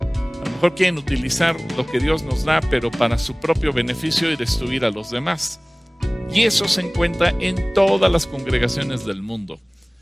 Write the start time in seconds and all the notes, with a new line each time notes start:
Already playing: B1 D3 F#3 B3 E4
0.02 kick
0.14 B3 C#4 E4 F#4 C#5, kick, closed hi-hat
0.34 closed hi-hat
0.45 cross-stick, snare, closed hi-hat
0.63 closed hi-hat
0.78 closed hi-hat
0.97 closed hi-hat
1.07 B1 A3 D4 F#4, kick, closed hi-hat
1.40 G#4, closed hi-hat
1.57 A1, closed hi-hat
1.70 A4, cross-stick, snare, closed hi-hat
1.88 B4, closed hi-hat
1.99 A1 A4, kick, closed hi-hat
2.19 closed hi-hat
2.31 B1, kick, closed hi-hat
2.62 F#4, kick, closed hi-hat
2.82 closed hi-hat
2.93 D4, cross-stick, snare, closed hi-hat
3.11 kick, closed hi-hat
3.25 closed hi-hat
3.44 closed hi-hat
3.55 B1 F#3 E4, kick, closed hi-hat
3.71 closed hi-hat
3.87 closed hi-hat
4.04 A1, closed hi-hat
4.17 cross-stick, snare, closed hi-hat
4.35 closed hi-hat
4.47 A1, kick, snare, closed hi-hat
4.67 closed hi-hat
6.00 B1 A3 B3 D4 F#4 C#5, kick, closed hi-hat
6.32 G#4, closed hi-hat
6.52 A1, closed hi-hat
6.64 A4, cross-stick, snare, closed hi-hat
6.82 B4, closed hi-hat
6.93 A1 B3 D4 F#4 A4 C#5, kick, closed hi-hat
7.14 closed hi-hat
7.25 B1 B3 D4 F#4 A4 C#5, kick, closed hi-hat
7.57 F#4, kick, closed hi-hat
7.76 closed hi-hat
7.87 D4, cross-stick, snare, closed hi-hat
8.05 kick, closed hi-hat
8.18 B3 D4 F#4 A4 C#5, closed hi-hat
8.39 closed hi-hat
8.50 B1 B3 C#4 E4 F#4 C#5, kick, closed hi-hat
8.82 closed hi-hat
8.99 A1, closed hi-hat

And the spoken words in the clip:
A lo mejor quieren utilizar lo que Dios nos da, pero para su propio beneficio y destruir a los demás. Y eso se encuentra en todas las congregaciones del mundo.